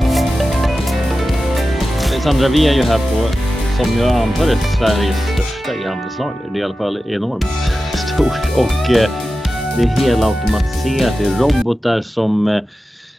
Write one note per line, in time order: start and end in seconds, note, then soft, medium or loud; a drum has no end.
0.00 0.21 C2 medium
0.00 1.27 C3 medium
0.00 1.28 E3 loud
0.00 0.55 G3 medium
0.00 0.28 C4 medium
0.00 3.29 E4 medium
0.00 0.28 E4 medium
0.00 0.27 A4 medium
0.00 0.51 C5 medium
0.00 3.29 C5 medium
0.00 0.51 D5 loud
0.00 1.27 A5 medium
0.00 kick medium
0.00 open hi-hat medium
0.05 0.26 A3 soft
0.27 0.50 C2 loud
0.27 0.53 A3 medium
0.27 0.53 C4 medium
0.27 0.52 E4 medium
0.27 open hi-hat medium
0.31 0.51 A4 medium
0.52 0.75 C2 medium
0.52 0.76 G3 medium
0.52 0.77 A3 soft
0.52 0.77 C4 medium
0.52 0.78 E4 medium
0.52 0.78 A4 medium
0.52 0.79 C5 medium
0.52 0.65 C5 medium
0.52 open hi-hat medium
0.65 0.91 B4 medium
0.65 kick medium
0.77 1.23 C2 medium
0.77 1.03 C3 medium
0.77 1.04 G3 medium
0.77 1.04 A3 medium
0.77 1.03 C4 medium
0.77 1.02 E4 medium
0.77 1.01 A4 medium
0.77 1.30 C5 medium
0.77 snare loud
0.77 open hi-hat medium
0.92 1.16 F#4 medium
1.02 1.29 A3 soft
1.02 1.29 C4 soft
1.02 1.29 E4 medium
1.02 1.29 A4 medium
1.02 open hi-hat medium
1.19 1.55 A4 medium
1.28 1.74 C2 loud
1.28 1.55 C3 medium
1.28 1.79 E3 loud
1.28 1.55 G3 medium
1.28 1.55 A3 medium
1.28 1.55 C4 medium
1.28 1.54 E4 medium
1.28 1.54 A4 medium
1.28 1.81 C5 loud
1.28 3.31 B5 medium
1.28 kick loud
1.28 open hi-hat medium
1.55 1.80 A3 medium
1.55 1.80 C4 medium
1.55 3.05 D4 medium
1.55 1.80 E4 medium
1.55 3.05 G4 medium
1.55 1.80 A4 medium
1.55 open hi-hat medium
1.80 2.03 A1 loud
1.80 2.06 C3 medium
1.80 2.31 E3 medium
1.80 2.06 G3 medium
1.80 2.06 A3 loud
1.80 2.06 C4 medium
1.80 2.05 E4 medium
1.80 2.04 A4 medium
1.80 2.03 C5 loud
1.80 snare loud
1.80 open hi-hat medium
2.04 2.28 C2 medium
2.04 2.58 G3 medium
2.04 2.29 A3 soft
2.04 2.30 C4 soft
2.04 2.31 E4 medium
2.04 2.31 A4 medium
2.04 2.55 C5 medium
2.04 kick medium
2.04 open hi-hat medium
2.30 2.54 C2 medium
2.30 2.56 A3 medium
2.30 2.57 C4 medium
2.30 2.56 E4 medium
2.30 2.55 A4 medium
2.30 kick medium
2.30 open hi-hat medium
2.56 2.79 C2 loud
2.56 2.80 G3 medium
2.56 2.81 A3 medium
2.56 2.82 C4 medium
2.56 2.82 E4 medium
2.56 2.82 A4 medium
2.56 2.83 C5 medium
2.56 open hi-hat medium
2.81 3.27 C2 medium
2.81 3.07 C3 medium
2.81 3.08 G3 medium
2.81 3.08 A3 medium
2.81 3.07 C4 medium
2.81 3.06 E4 loud
2.81 3.05 A4 loud
2.81 3.33 C5 medium
2.81 snare loud
2.81 open hi-hat medium
3.06 3.33 A3 medium
3.06 3.34 C4 soft
3.06 3.33 E4 medium
3.06 3.33 A4 medium
3.06 open hi-hat medium
3.33 3.56 G1 loud
3.33 3.59 G3 loud
3.33 3.59 B3 medium
3.33 3.59 D4 medium
3.33 3.59 G4 loud
3.33 5.36 G4 medium
3.33 3.57 A4 medium
3.33 3.85 B4 medium
3.33 5.37 B4 medium
3.33 5.37 A5 medium
3.33 kick loud
3.33 open hi-hat medium
3.59 3.81 G1 medium
3.59 3.84 D4 medium
3.59 3.84 G4 medium
3.59 3.84 A4 medium
3.59 open hi-hat medium
3.84 4.29 G1 loud
3.84 4.10 G3 medium
3.84 4.10 B3 medium
3.84 4.10 D4 loud
3.84 4.11 G4 medium
3.84 4.08 A4 medium
3.84 4.07 B4 loud
3.84 4.59 D5 loud
3.84 snare loud
3.84 open hi-hat medium
4.08 4.60 B3 medium
4.08 4.36 G4 medium
4.08 4.35 A4 medium
4.08 4.58 B4 medium
4.08 kick medium
4.08 open hi-hat medium
4.13 4.35 D4 medium
4.35 4.58 G1 loud
4.35 4.61 B3 medium
4.35 4.61 D4 medium
4.35 4.61 G4 medium
4.35 4.59 A4 medium
4.35 open hi-hat medium
4.59 4.84 G1 loud
4.59 4.87 B3 medium
4.59 4.86 D4 soft
4.59 4.86 G4 medium
4.59 4.86 A4 medium
4.59 4.88 B4 medium
4.59 open hi-hat medium
4.64 4.74 D5 loud
4.74 4.99 B4 medium
4.74 kick medium
4.86 5.32 C#2 medium
4.86 5.12 G3 medium
4.86 5.12 B3 medium
4.86 5.12 D4 medium
4.86 5.12 G4 medium
4.86 5.11 A4 medium
4.86 5.37 B4 medium
4.86 snare loud
4.86 open hi-hat medium
5.01 5.25 F#4 medium
5.12 5.39 D4 soft
5.12 5.39 G4 soft
5.12 5.38 A4 medium
5.12 open hi-hat medium
5.27 5.63 A4 loud
5.37 kick loud
5.37 crash loud
5.64 7.13 D4 medium
5.64 7.13 F#4 medium
7.41 7.64 D2 loud
7.41 7.68 D3 medium
7.41 7.68 A3 medium
7.41 7.68 D4 medium
7.41 7.68 F#4 medium
7.41 11.47 F#4 medium
7.41 7.67 A4 medium
7.41 9.45 D5 medium
7.41 7.95 E5 medium
7.41 11.62 A5 medium
7.41 kick loud
7.41 crash loud
7.67 7.90 D2 medium
7.67 7.93 F#4 medium
7.67 7.93 A4 medium
7.67 kick medium
7.67 open hi-hat soft
7.71 7.93 D4 soft
7.93 8.38 D2 medium
7.93 8.18 D3 medium
7.93 8.19 A3 medium
7.93 8.19 D4 medium
7.93 8.18 F#4 medium
7.93 8.17 A4 loud
7.93 8.18 F#5 medium
7.93 snare loud
7.93 open hi-hat medium
8.18 8.43 D4 soft
8.18 8.44 F#4 soft
8.18 8.44 A4 medium
8.18 8.45 E5 medium
8.18 kick medium
8.18 open hi-hat medium
8.43 8.66 D2 medium
8.43 8.69 A3 medium
8.43 8.70 D4 medium
8.43 8.70 F#4 medium
8.43 8.69 A4 medium
8.43 8.70 D5 medium
8.43 open hi-hat medium
8.69 8.92 D2 medium
8.69 8.95 D4 soft
8.69 8.96 F#4 medium
8.69 8.95 A4 medium
8.69 9.49 E5 loud
8.69 open hi-hat medium
8.94 9.40 D2 medium
8.94 9.20 D3 medium
8.94 9.21 A3 medium
8.94 9.21 D4 medium
8.94 9.20 F#4 medium
8.94 9.19 A4 medium
8.94 snare loud
8.94 open hi-hat medium
9.20 9.46 D4 soft
9.20 9.47 F#4 soft
9.20 9.46 A4 medium
9.20 open hi-hat medium
9.45 9.91 D2 loud
9.45 9.72 D3 medium
9.45 9.72 A3 medium
9.45 9.72 D4 medium
9.45 9.72 F#4 medium
9.45 9.71 A4 medium
9.45 11.48 C5 medium
9.45 9.97 F#5 loud
9.45 kick loud
9.45 open hi-hat medium
9.71 9.97 F#4 medium
9.71 9.97 A4 medium
9.71 open hi-hat medium
9.75 9.97 D4 medium
9.83 kick medium
9.96 10.19 C2 medium
9.96 10.23 D3 medium
9.96 10.23 A3 medium
9.96 10.23 D4 medium
9.96 10.23 F#4 medium
9.96 10.22 A4 loud
9.96 10.48 F#5 loud
9.96 snare loud
9.96 open hi-hat medium
10.22 10.45 D2 medium
10.22 10.49 F#4 medium
10.22 10.48 A4 medium
10.22 open hi-hat medium
10.26 10.47 D4 soft
10.47 10.70 D2 loud
10.47 10.73 A3 medium
10.47 10.74 D4 medium
10.47 10.74 F#4 medium
10.47 10.72 A4 medium
10.47 11.21 A5 loud
10.47 open hi-hat medium
10.60 kick medium
10.73 10.96 D2 loud
10.73 11.00 D4 soft
10.73 11.00 F#4 medium
10.73 10.99 A4 medium
10.73 open hi-hat medium
10.98 11.51 A1 medium
10.98 11.25 D3 medium
10.98 11.25 A3 medium
10.98 11.26 D4 medium
10.98 11.25 F#4 loud
10.98 snare loud
10.98 open hi-hat medium
11.02 11.23 A4 medium
11.24 11.50 D4 medium
11.24 11.51 F#4 medium
11.24 11.50 A4 medium
11.24 open hi-hat medium
11.49 11.62 G1 loud
11.49 11.62 G3 medium
11.49 11.62 B3 medium
11.49 11.62 D4 medium
11.49 11.62 G4 medium
11.49 11.62 A4 loud
11.49 11.62 B4 medium
11.49 11.62 G5 loud
11.49 kick loud
11.49 open hi-hat medium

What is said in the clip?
Sandra, vi är ju här på, som jag antar är Sveriges största e-handelslager. Det är i alla fall enormt stort och eh, det är helautomatiserat. Det är robotar som eh,